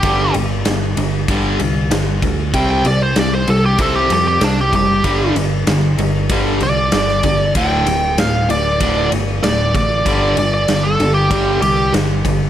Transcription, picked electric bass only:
X:1
M:4/4
L:1/8
Q:1/4=96
K:Gmix
V:1 name="Picked electric bass" clef=bass
G,,, G,,, G,,, G,,, G,,, C,, G,,, D,, | C,, C,, C,, C,, C,, F,, C,, ^F,,, | G,,, G,,, G,,, G,,, G,,, C,, G,,, G,,, | D,,, D,,, D,,, D,,, D,,, G,,, D,,, A,,, |
G,,, G,,, G,,, G,,, G,,, C,, G,,, G,,, |]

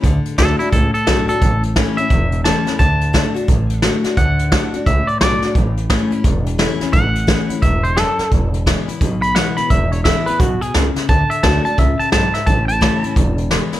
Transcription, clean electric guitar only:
X:1
M:4/4
L:1/8
Q:"Swing" 1/4=174
K:A
V:1 name="Clean electric guitar"
z2 A E A A2 A- | A z2 e3 a2 | a6 z2 | f4 e d d2 |
z8 | f4 e =c A2 | z4 z b f b | e c e B F G z2 |
a e a a e a a e | a a3 z4 |]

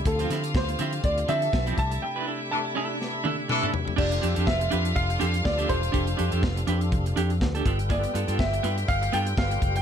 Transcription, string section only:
X:1
M:4/4
L:1/8
Q:"Swing 16ths" 1/4=122
K:Flyd
V:1 name="String section"
[Ff]4- [Ff] [Aa]2 [Ee]- | [Ee]8 | [Ff]8- | [Ff]6 z [Gg]- |
[Gg]8 |]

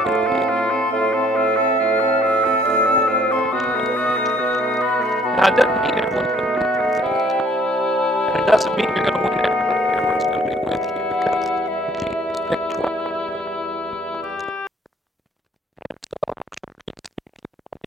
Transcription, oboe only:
X:1
M:4/4
L:1/16
Q:1/4=68
K:Em
V:1 name="Oboe"
=F A F A F A F A F A F A F A F A | F ^D F D F D F D F D F D F D F D | E8 ^D8 | E4 E8- E2 G2 |]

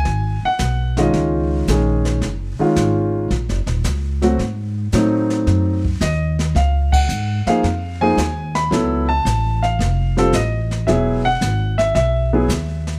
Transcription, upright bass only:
X:1
M:4/4
L:1/8
Q:"Swing" 1/4=111
K:Abdor
V:1 name="Upright bass" clef=bass
A,,, z C,,2 D,,2 B,,,2 | G,,, z A,,,2 (3B,,, G,,, E,,, D,,2 | A,,2 =A,,2 G,,2 E,,2 | D,,2 A,, z F,,2 E,,2 |
D,,2 =A,,,2 F,,,2 A,,,2 | =E,,,2 ^G,,,2 =B,,,2 ^D,,2 |]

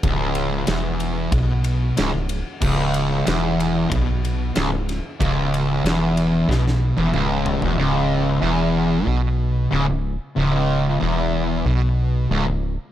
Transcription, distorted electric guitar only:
X:1
M:4/4
L:1/16
Q:1/4=93
K:C#m
V:1 name="Distorted electric guitar" clef=bass
C,,4 E,,4 B,,4 C,, C,,2 z | C,,4 E,,4 B,,4 C,, C,,2 z | C,,4 E,,4 B,,3 E,, C,,3 E,, | C,,4 E,,4 B,,4 C,, C,,2 z |
C,,4 E,,4 B,,4 C,, C,,2 z |]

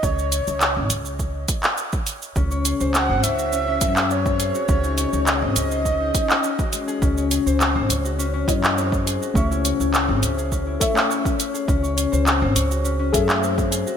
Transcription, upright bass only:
X:1
M:4/4
L:1/16
Q:1/4=103
K:F#dor
V:1 name="Upright bass" clef=bass
C,,3 C,,2 G,,, C,,4 z6 | C,,3 C,,2 G,,, C,,4 F,,4- F,, z | C,,3 C,,2 G,,, C,,4 z6 | C,,3 C,,2 G,,, C,,4 F,,4- F,, z |
C,,3 C,,2 G,,, C,,4 z6 | C,,3 C,,2 G,,, C,,4 F,,4- F,, z |]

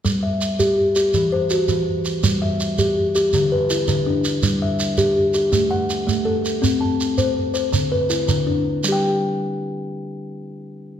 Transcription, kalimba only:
X:1
M:12/8
L:1/8
Q:3/8=109
K:G
V:1 name="Kalimba"
z e3 z G2 c F3 z | z e3 z G2 B E2 D2- | D e3 z G2 f3 A2- | A a3 z c2 B E2 D2- |
D z8 z3 |]
V:2 name="Kalimba" clef=bass
G,2 z G2 z E,2 z E,2 z | G,2 z G2 z D,2 z D,2 z | G,2 z G2 z A,2 z A,2 z | C2 z c2 z D,2 z D,2 z |
[G,Gg]12 |]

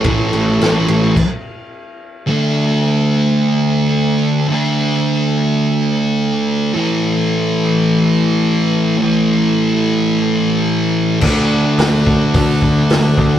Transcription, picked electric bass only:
X:1
M:4/4
L:1/8
Q:1/4=108
K:Dlyd
V:1 name="Picked electric bass" clef=bass
A,,, A,,, A,,, A,,, z4 | z8 | z8 | z8 |
z8 | D,,2 D,,2 D,, D,, D,, D,, |]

